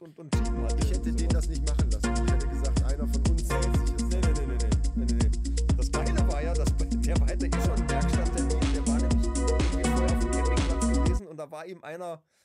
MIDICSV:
0, 0, Header, 1, 6, 480
1, 0, Start_track
1, 0, Tempo, 487805
1, 323, Time_signature, 4, 2, 24, 8
1, 11022, End_track
2, 0, Start_track
2, 0, Title_t, "Analog synth pad"
2, 0, Program_c, 0, 89
2, 8002, Note_on_c, 0, 83, 87
2, 8003, Note_on_c, 0, 66, 81
2, 8003, Note_on_c, 0, 71, 72
2, 8003, Note_on_c, 0, 75, 73
2, 11022, Note_off_c, 0, 66, 0
2, 11022, Note_off_c, 0, 71, 0
2, 11022, Note_off_c, 0, 75, 0
2, 11022, Note_off_c, 0, 83, 0
2, 11022, End_track
3, 0, Start_track
3, 0, Title_t, "Synth arpeggio sound"
3, 0, Program_c, 1, 84
3, 322, Note_on_c, 1, 58, 99
3, 428, Note_off_c, 1, 58, 0
3, 443, Note_on_c, 1, 65, 76
3, 513, Note_off_c, 1, 65, 0
3, 563, Note_on_c, 1, 61, 73
3, 605, Note_off_c, 1, 61, 0
3, 684, Note_on_c, 1, 70, 74
3, 725, Note_off_c, 1, 70, 0
3, 802, Note_on_c, 1, 61, 81
3, 845, Note_off_c, 1, 61, 0
3, 923, Note_on_c, 1, 61, 74
3, 965, Note_off_c, 1, 61, 0
3, 1042, Note_on_c, 1, 58, 99
3, 1149, Note_off_c, 1, 58, 0
3, 1163, Note_on_c, 1, 58, 77
3, 1205, Note_off_c, 1, 58, 0
3, 1282, Note_on_c, 1, 58, 81
3, 1325, Note_off_c, 1, 58, 0
3, 1403, Note_on_c, 1, 65, 76
3, 1473, Note_off_c, 1, 65, 0
3, 1522, Note_on_c, 1, 61, 72
3, 1565, Note_off_c, 1, 61, 0
3, 1644, Note_on_c, 1, 70, 74
3, 1713, Note_off_c, 1, 70, 0
3, 1763, Note_on_c, 1, 61, 80
3, 1805, Note_off_c, 1, 61, 0
3, 1885, Note_on_c, 1, 61, 73
3, 1926, Note_off_c, 1, 61, 0
3, 2003, Note_on_c, 1, 58, 101
3, 2074, Note_off_c, 1, 58, 0
3, 2124, Note_on_c, 1, 58, 73
3, 2166, Note_off_c, 1, 58, 0
3, 2243, Note_on_c, 1, 58, 103
3, 2349, Note_off_c, 1, 58, 0
3, 2364, Note_on_c, 1, 65, 75
3, 2433, Note_off_c, 1, 65, 0
3, 2482, Note_on_c, 1, 61, 74
3, 2525, Note_off_c, 1, 61, 0
3, 2604, Note_on_c, 1, 70, 75
3, 2646, Note_off_c, 1, 70, 0
3, 2723, Note_on_c, 1, 61, 81
3, 2765, Note_off_c, 1, 61, 0
3, 2844, Note_on_c, 1, 61, 76
3, 2886, Note_off_c, 1, 61, 0
3, 2963, Note_on_c, 1, 58, 96
3, 3069, Note_off_c, 1, 58, 0
3, 3085, Note_on_c, 1, 58, 76
3, 3126, Note_off_c, 1, 58, 0
3, 3204, Note_on_c, 1, 58, 81
3, 3246, Note_off_c, 1, 58, 0
3, 3325, Note_on_c, 1, 65, 76
3, 3394, Note_off_c, 1, 65, 0
3, 3444, Note_on_c, 1, 61, 73
3, 3486, Note_off_c, 1, 61, 0
3, 3566, Note_on_c, 1, 70, 73
3, 3634, Note_off_c, 1, 70, 0
3, 3684, Note_on_c, 1, 61, 81
3, 3726, Note_off_c, 1, 61, 0
3, 3805, Note_on_c, 1, 61, 72
3, 3846, Note_off_c, 1, 61, 0
3, 3923, Note_on_c, 1, 58, 102
3, 3994, Note_off_c, 1, 58, 0
3, 4045, Note_on_c, 1, 58, 75
3, 4086, Note_off_c, 1, 58, 0
3, 4163, Note_on_c, 1, 58, 102
3, 4269, Note_off_c, 1, 58, 0
3, 4285, Note_on_c, 1, 65, 77
3, 4354, Note_off_c, 1, 65, 0
3, 4403, Note_on_c, 1, 61, 74
3, 4445, Note_off_c, 1, 61, 0
3, 4524, Note_on_c, 1, 70, 73
3, 4565, Note_off_c, 1, 70, 0
3, 4643, Note_on_c, 1, 61, 80
3, 4686, Note_off_c, 1, 61, 0
3, 4765, Note_on_c, 1, 61, 77
3, 4806, Note_off_c, 1, 61, 0
3, 4883, Note_on_c, 1, 58, 99
3, 4989, Note_off_c, 1, 58, 0
3, 5004, Note_on_c, 1, 58, 78
3, 5046, Note_off_c, 1, 58, 0
3, 5123, Note_on_c, 1, 58, 80
3, 5165, Note_off_c, 1, 58, 0
3, 5244, Note_on_c, 1, 65, 76
3, 5313, Note_off_c, 1, 65, 0
3, 5363, Note_on_c, 1, 61, 73
3, 5405, Note_off_c, 1, 61, 0
3, 5484, Note_on_c, 1, 70, 77
3, 5553, Note_off_c, 1, 70, 0
3, 5602, Note_on_c, 1, 61, 84
3, 5645, Note_off_c, 1, 61, 0
3, 5724, Note_on_c, 1, 61, 72
3, 5766, Note_off_c, 1, 61, 0
3, 5842, Note_on_c, 1, 58, 100
3, 5913, Note_off_c, 1, 58, 0
3, 5964, Note_on_c, 1, 58, 73
3, 6005, Note_off_c, 1, 58, 0
3, 6083, Note_on_c, 1, 58, 102
3, 6189, Note_off_c, 1, 58, 0
3, 6204, Note_on_c, 1, 65, 77
3, 6273, Note_off_c, 1, 65, 0
3, 6322, Note_on_c, 1, 61, 75
3, 6365, Note_off_c, 1, 61, 0
3, 6443, Note_on_c, 1, 70, 75
3, 6485, Note_off_c, 1, 70, 0
3, 6562, Note_on_c, 1, 61, 78
3, 6605, Note_off_c, 1, 61, 0
3, 6684, Note_on_c, 1, 61, 78
3, 6725, Note_off_c, 1, 61, 0
3, 6802, Note_on_c, 1, 58, 100
3, 6909, Note_off_c, 1, 58, 0
3, 6923, Note_on_c, 1, 58, 80
3, 6965, Note_off_c, 1, 58, 0
3, 7042, Note_on_c, 1, 58, 80
3, 7085, Note_off_c, 1, 58, 0
3, 7163, Note_on_c, 1, 65, 78
3, 7233, Note_off_c, 1, 65, 0
3, 7282, Note_on_c, 1, 61, 101
3, 7325, Note_off_c, 1, 61, 0
3, 7403, Note_on_c, 1, 53, 98
3, 7473, Note_off_c, 1, 53, 0
3, 7522, Note_on_c, 1, 73, 82
3, 7593, Note_off_c, 1, 73, 0
3, 7643, Note_on_c, 1, 58, 73
3, 7685, Note_off_c, 1, 58, 0
3, 7761, Note_on_c, 1, 70, 75
3, 7805, Note_off_c, 1, 70, 0
3, 7883, Note_on_c, 1, 53, 74
3, 7925, Note_off_c, 1, 53, 0
3, 8001, Note_on_c, 1, 58, 101
3, 8108, Note_off_c, 1, 58, 0
3, 8123, Note_on_c, 1, 65, 77
3, 8193, Note_off_c, 1, 65, 0
3, 8242, Note_on_c, 1, 61, 78
3, 8285, Note_off_c, 1, 61, 0
3, 8363, Note_on_c, 1, 70, 75
3, 8405, Note_off_c, 1, 70, 0
3, 8482, Note_on_c, 1, 61, 82
3, 8525, Note_off_c, 1, 61, 0
3, 8603, Note_on_c, 1, 61, 75
3, 8645, Note_off_c, 1, 61, 0
3, 8722, Note_on_c, 1, 58, 102
3, 8829, Note_off_c, 1, 58, 0
3, 8843, Note_on_c, 1, 61, 76
3, 8948, Note_off_c, 1, 61, 0
3, 8962, Note_on_c, 1, 58, 81
3, 9005, Note_off_c, 1, 58, 0
3, 9083, Note_on_c, 1, 65, 77
3, 9153, Note_off_c, 1, 65, 0
3, 9202, Note_on_c, 1, 61, 74
3, 9245, Note_off_c, 1, 61, 0
3, 9324, Note_on_c, 1, 70, 74
3, 9393, Note_off_c, 1, 70, 0
3, 9442, Note_on_c, 1, 61, 80
3, 9485, Note_off_c, 1, 61, 0
3, 9564, Note_on_c, 1, 61, 75
3, 9605, Note_off_c, 1, 61, 0
3, 9682, Note_on_c, 1, 58, 101
3, 9753, Note_off_c, 1, 58, 0
3, 9804, Note_on_c, 1, 58, 77
3, 9846, Note_off_c, 1, 58, 0
3, 9922, Note_on_c, 1, 58, 100
3, 10029, Note_off_c, 1, 58, 0
3, 10044, Note_on_c, 1, 65, 77
3, 10113, Note_off_c, 1, 65, 0
3, 10163, Note_on_c, 1, 61, 77
3, 10205, Note_off_c, 1, 61, 0
3, 10285, Note_on_c, 1, 70, 77
3, 10326, Note_off_c, 1, 70, 0
3, 10404, Note_on_c, 1, 61, 79
3, 10446, Note_off_c, 1, 61, 0
3, 10525, Note_on_c, 1, 61, 78
3, 10566, Note_off_c, 1, 61, 0
3, 10645, Note_on_c, 1, 58, 103
3, 10750, Note_off_c, 1, 58, 0
3, 10766, Note_on_c, 1, 61, 76
3, 10869, Note_off_c, 1, 61, 0
3, 10884, Note_on_c, 1, 58, 82
3, 10926, Note_off_c, 1, 58, 0
3, 11022, End_track
4, 0, Start_track
4, 0, Title_t, "Synth stab"
4, 0, Program_c, 2, 62
4, 322, Note_on_c, 2, 49, 75
4, 322, Note_on_c, 2, 58, 70
4, 322, Note_on_c, 2, 65, 81
4, 1974, Note_off_c, 2, 49, 0
4, 1974, Note_off_c, 2, 58, 0
4, 1974, Note_off_c, 2, 65, 0
4, 2003, Note_on_c, 2, 49, 85
4, 2003, Note_on_c, 2, 58, 78
4, 2003, Note_on_c, 2, 65, 96
4, 2214, Note_off_c, 2, 49, 0
4, 2214, Note_off_c, 2, 58, 0
4, 2214, Note_off_c, 2, 65, 0
4, 2242, Note_on_c, 2, 58, 67
4, 2242, Note_on_c, 2, 65, 81
4, 2243, Note_on_c, 2, 49, 73
4, 3414, Note_off_c, 2, 49, 0
4, 3414, Note_off_c, 2, 58, 0
4, 3414, Note_off_c, 2, 65, 0
4, 3442, Note_on_c, 2, 49, 87
4, 3442, Note_on_c, 2, 58, 79
4, 3442, Note_on_c, 2, 65, 92
4, 4134, Note_off_c, 2, 49, 0
4, 4134, Note_off_c, 2, 58, 0
4, 4134, Note_off_c, 2, 65, 0
4, 4161, Note_on_c, 2, 49, 74
4, 4161, Note_on_c, 2, 58, 69
4, 4161, Note_on_c, 2, 65, 83
4, 5813, Note_off_c, 2, 49, 0
4, 5813, Note_off_c, 2, 58, 0
4, 5814, Note_off_c, 2, 65, 0
4, 5842, Note_on_c, 2, 49, 86
4, 5842, Note_on_c, 2, 58, 78
4, 5842, Note_on_c, 2, 65, 95
4, 6054, Note_off_c, 2, 49, 0
4, 6054, Note_off_c, 2, 58, 0
4, 6054, Note_off_c, 2, 65, 0
4, 6081, Note_on_c, 2, 49, 75
4, 6082, Note_on_c, 2, 58, 68
4, 6082, Note_on_c, 2, 65, 83
4, 7254, Note_off_c, 2, 49, 0
4, 7254, Note_off_c, 2, 58, 0
4, 7254, Note_off_c, 2, 65, 0
4, 7404, Note_on_c, 2, 49, 92
4, 7404, Note_on_c, 2, 58, 81
4, 7404, Note_on_c, 2, 65, 97
4, 7734, Note_off_c, 2, 49, 0
4, 7734, Note_off_c, 2, 58, 0
4, 7734, Note_off_c, 2, 65, 0
4, 7762, Note_on_c, 2, 49, 85
4, 7762, Note_on_c, 2, 58, 76
4, 7762, Note_on_c, 2, 65, 90
4, 7974, Note_off_c, 2, 49, 0
4, 7974, Note_off_c, 2, 58, 0
4, 7974, Note_off_c, 2, 65, 0
4, 8002, Note_on_c, 2, 51, 74
4, 8002, Note_on_c, 2, 59, 70
4, 8002, Note_on_c, 2, 66, 85
4, 9654, Note_off_c, 2, 51, 0
4, 9654, Note_off_c, 2, 59, 0
4, 9654, Note_off_c, 2, 66, 0
4, 9683, Note_on_c, 2, 59, 80
4, 9684, Note_on_c, 2, 51, 87
4, 9684, Note_on_c, 2, 66, 99
4, 9895, Note_off_c, 2, 51, 0
4, 9895, Note_off_c, 2, 59, 0
4, 9895, Note_off_c, 2, 66, 0
4, 9922, Note_on_c, 2, 66, 83
4, 9923, Note_on_c, 2, 51, 74
4, 9923, Note_on_c, 2, 59, 69
4, 11022, Note_off_c, 2, 51, 0
4, 11022, Note_off_c, 2, 59, 0
4, 11022, Note_off_c, 2, 66, 0
4, 11022, End_track
5, 0, Start_track
5, 0, Title_t, "Analog synth bass"
5, 0, Program_c, 3, 38
5, 322, Note_on_c, 3, 34, 87
5, 7979, Note_off_c, 3, 34, 0
5, 11022, End_track
6, 0, Start_track
6, 0, Title_t, "Drums"
6, 322, Note_on_c, 9, 36, 112
6, 322, Note_on_c, 9, 82, 65
6, 420, Note_off_c, 9, 36, 0
6, 420, Note_off_c, 9, 82, 0
6, 443, Note_on_c, 9, 82, 46
6, 542, Note_off_c, 9, 82, 0
6, 683, Note_on_c, 9, 82, 44
6, 782, Note_off_c, 9, 82, 0
6, 802, Note_on_c, 9, 36, 111
6, 802, Note_on_c, 9, 82, 64
6, 900, Note_off_c, 9, 82, 0
6, 901, Note_off_c, 9, 36, 0
6, 923, Note_on_c, 9, 82, 44
6, 1021, Note_off_c, 9, 82, 0
6, 1164, Note_on_c, 9, 82, 43
6, 1262, Note_off_c, 9, 82, 0
6, 1282, Note_on_c, 9, 36, 115
6, 1282, Note_on_c, 9, 82, 66
6, 1380, Note_off_c, 9, 82, 0
6, 1381, Note_off_c, 9, 36, 0
6, 1403, Note_on_c, 9, 82, 43
6, 1502, Note_off_c, 9, 82, 0
6, 1523, Note_on_c, 9, 82, 30
6, 1621, Note_off_c, 9, 82, 0
6, 1644, Note_on_c, 9, 82, 68
6, 1742, Note_off_c, 9, 82, 0
6, 1762, Note_on_c, 9, 36, 111
6, 1762, Note_on_c, 9, 82, 43
6, 1861, Note_off_c, 9, 36, 0
6, 1861, Note_off_c, 9, 82, 0
6, 1884, Note_on_c, 9, 82, 43
6, 1982, Note_off_c, 9, 82, 0
6, 2003, Note_on_c, 9, 82, 52
6, 2101, Note_off_c, 9, 82, 0
6, 2124, Note_on_c, 9, 82, 45
6, 2222, Note_off_c, 9, 82, 0
6, 2242, Note_on_c, 9, 36, 120
6, 2242, Note_on_c, 9, 82, 63
6, 2341, Note_off_c, 9, 36, 0
6, 2341, Note_off_c, 9, 82, 0
6, 2364, Note_on_c, 9, 82, 44
6, 2462, Note_off_c, 9, 82, 0
6, 2604, Note_on_c, 9, 82, 44
6, 2702, Note_off_c, 9, 82, 0
6, 2722, Note_on_c, 9, 36, 115
6, 2722, Note_on_c, 9, 82, 63
6, 2821, Note_off_c, 9, 36, 0
6, 2821, Note_off_c, 9, 82, 0
6, 2844, Note_on_c, 9, 82, 42
6, 2942, Note_off_c, 9, 82, 0
6, 3084, Note_on_c, 9, 82, 42
6, 3182, Note_off_c, 9, 82, 0
6, 3202, Note_on_c, 9, 36, 123
6, 3203, Note_on_c, 9, 82, 62
6, 3300, Note_off_c, 9, 36, 0
6, 3301, Note_off_c, 9, 82, 0
6, 3325, Note_on_c, 9, 82, 42
6, 3424, Note_off_c, 9, 82, 0
6, 3443, Note_on_c, 9, 82, 30
6, 3542, Note_off_c, 9, 82, 0
6, 3565, Note_on_c, 9, 82, 67
6, 3663, Note_off_c, 9, 82, 0
6, 3682, Note_on_c, 9, 36, 116
6, 3683, Note_on_c, 9, 82, 42
6, 3781, Note_off_c, 9, 36, 0
6, 3781, Note_off_c, 9, 82, 0
6, 3804, Note_on_c, 9, 82, 42
6, 3903, Note_off_c, 9, 82, 0
6, 3923, Note_on_c, 9, 82, 52
6, 4021, Note_off_c, 9, 82, 0
6, 4044, Note_on_c, 9, 82, 43
6, 4143, Note_off_c, 9, 82, 0
6, 4162, Note_on_c, 9, 36, 121
6, 4164, Note_on_c, 9, 82, 60
6, 4261, Note_off_c, 9, 36, 0
6, 4262, Note_off_c, 9, 82, 0
6, 4284, Note_on_c, 9, 82, 43
6, 4382, Note_off_c, 9, 82, 0
6, 4524, Note_on_c, 9, 82, 43
6, 4623, Note_off_c, 9, 82, 0
6, 4642, Note_on_c, 9, 36, 117
6, 4643, Note_on_c, 9, 82, 64
6, 4741, Note_off_c, 9, 36, 0
6, 4741, Note_off_c, 9, 82, 0
6, 4764, Note_on_c, 9, 82, 43
6, 4863, Note_off_c, 9, 82, 0
6, 5004, Note_on_c, 9, 82, 41
6, 5103, Note_off_c, 9, 82, 0
6, 5122, Note_on_c, 9, 36, 123
6, 5123, Note_on_c, 9, 82, 63
6, 5221, Note_off_c, 9, 36, 0
6, 5221, Note_off_c, 9, 82, 0
6, 5244, Note_on_c, 9, 82, 42
6, 5342, Note_off_c, 9, 82, 0
6, 5363, Note_on_c, 9, 82, 29
6, 5461, Note_off_c, 9, 82, 0
6, 5484, Note_on_c, 9, 82, 63
6, 5582, Note_off_c, 9, 82, 0
6, 5603, Note_on_c, 9, 36, 121
6, 5603, Note_on_c, 9, 82, 44
6, 5701, Note_off_c, 9, 36, 0
6, 5701, Note_off_c, 9, 82, 0
6, 5723, Note_on_c, 9, 82, 41
6, 5821, Note_off_c, 9, 82, 0
6, 5842, Note_on_c, 9, 82, 50
6, 5940, Note_off_c, 9, 82, 0
6, 5963, Note_on_c, 9, 82, 42
6, 6061, Note_off_c, 9, 82, 0
6, 6081, Note_on_c, 9, 82, 59
6, 6082, Note_on_c, 9, 36, 119
6, 6180, Note_off_c, 9, 82, 0
6, 6181, Note_off_c, 9, 36, 0
6, 6203, Note_on_c, 9, 82, 42
6, 6301, Note_off_c, 9, 82, 0
6, 6443, Note_on_c, 9, 82, 41
6, 6541, Note_off_c, 9, 82, 0
6, 6561, Note_on_c, 9, 82, 61
6, 6562, Note_on_c, 9, 36, 118
6, 6660, Note_off_c, 9, 36, 0
6, 6660, Note_off_c, 9, 82, 0
6, 6683, Note_on_c, 9, 82, 41
6, 6782, Note_off_c, 9, 82, 0
6, 6802, Note_on_c, 9, 82, 29
6, 6900, Note_off_c, 9, 82, 0
6, 6924, Note_on_c, 9, 82, 39
6, 7022, Note_off_c, 9, 82, 0
6, 7042, Note_on_c, 9, 36, 125
6, 7042, Note_on_c, 9, 82, 59
6, 7140, Note_off_c, 9, 36, 0
6, 7141, Note_off_c, 9, 82, 0
6, 7163, Note_on_c, 9, 82, 41
6, 7261, Note_off_c, 9, 82, 0
6, 7283, Note_on_c, 9, 82, 28
6, 7381, Note_off_c, 9, 82, 0
6, 7404, Note_on_c, 9, 82, 61
6, 7502, Note_off_c, 9, 82, 0
6, 7522, Note_on_c, 9, 36, 115
6, 7522, Note_on_c, 9, 82, 43
6, 7620, Note_off_c, 9, 36, 0
6, 7621, Note_off_c, 9, 82, 0
6, 7644, Note_on_c, 9, 82, 41
6, 7743, Note_off_c, 9, 82, 0
6, 7762, Note_on_c, 9, 82, 49
6, 7860, Note_off_c, 9, 82, 0
6, 7883, Note_on_c, 9, 82, 42
6, 7982, Note_off_c, 9, 82, 0
6, 8001, Note_on_c, 9, 82, 63
6, 8002, Note_on_c, 9, 36, 113
6, 8100, Note_off_c, 9, 36, 0
6, 8100, Note_off_c, 9, 82, 0
6, 8122, Note_on_c, 9, 82, 42
6, 8221, Note_off_c, 9, 82, 0
6, 8242, Note_on_c, 9, 46, 102
6, 8340, Note_off_c, 9, 46, 0
6, 8364, Note_on_c, 9, 82, 43
6, 8462, Note_off_c, 9, 82, 0
6, 8482, Note_on_c, 9, 36, 113
6, 8482, Note_on_c, 9, 38, 108
6, 8482, Note_on_c, 9, 82, 60
6, 8580, Note_off_c, 9, 36, 0
6, 8581, Note_off_c, 9, 38, 0
6, 8581, Note_off_c, 9, 82, 0
6, 8604, Note_on_c, 9, 82, 42
6, 8703, Note_off_c, 9, 82, 0
6, 8723, Note_on_c, 9, 46, 106
6, 8821, Note_off_c, 9, 46, 0
6, 8845, Note_on_c, 9, 82, 40
6, 8943, Note_off_c, 9, 82, 0
6, 8962, Note_on_c, 9, 36, 118
6, 8963, Note_on_c, 9, 82, 63
6, 9061, Note_off_c, 9, 36, 0
6, 9061, Note_off_c, 9, 82, 0
6, 9084, Note_on_c, 9, 82, 41
6, 9183, Note_off_c, 9, 82, 0
6, 9204, Note_on_c, 9, 46, 102
6, 9204, Note_on_c, 9, 82, 29
6, 9302, Note_off_c, 9, 46, 0
6, 9302, Note_off_c, 9, 82, 0
6, 9325, Note_on_c, 9, 82, 63
6, 9424, Note_off_c, 9, 82, 0
6, 9442, Note_on_c, 9, 36, 111
6, 9443, Note_on_c, 9, 38, 111
6, 9443, Note_on_c, 9, 82, 42
6, 9541, Note_off_c, 9, 36, 0
6, 9542, Note_off_c, 9, 38, 0
6, 9542, Note_off_c, 9, 82, 0
6, 9565, Note_on_c, 9, 82, 42
6, 9663, Note_off_c, 9, 82, 0
6, 9684, Note_on_c, 9, 46, 102
6, 9684, Note_on_c, 9, 82, 50
6, 9782, Note_off_c, 9, 46, 0
6, 9782, Note_off_c, 9, 82, 0
6, 9805, Note_on_c, 9, 82, 42
6, 9903, Note_off_c, 9, 82, 0
6, 9923, Note_on_c, 9, 36, 110
6, 9923, Note_on_c, 9, 82, 63
6, 10021, Note_off_c, 9, 36, 0
6, 10022, Note_off_c, 9, 82, 0
6, 10044, Note_on_c, 9, 82, 44
6, 10143, Note_off_c, 9, 82, 0
6, 10163, Note_on_c, 9, 46, 98
6, 10261, Note_off_c, 9, 46, 0
6, 10284, Note_on_c, 9, 82, 44
6, 10382, Note_off_c, 9, 82, 0
6, 10402, Note_on_c, 9, 38, 109
6, 10402, Note_on_c, 9, 82, 64
6, 10403, Note_on_c, 9, 36, 110
6, 10501, Note_off_c, 9, 36, 0
6, 10501, Note_off_c, 9, 38, 0
6, 10501, Note_off_c, 9, 82, 0
6, 10523, Note_on_c, 9, 82, 42
6, 10622, Note_off_c, 9, 82, 0
6, 10642, Note_on_c, 9, 46, 103
6, 10741, Note_off_c, 9, 46, 0
6, 10764, Note_on_c, 9, 82, 41
6, 10862, Note_off_c, 9, 82, 0
6, 10882, Note_on_c, 9, 82, 63
6, 10883, Note_on_c, 9, 36, 116
6, 10981, Note_off_c, 9, 36, 0
6, 10981, Note_off_c, 9, 82, 0
6, 11022, End_track
0, 0, End_of_file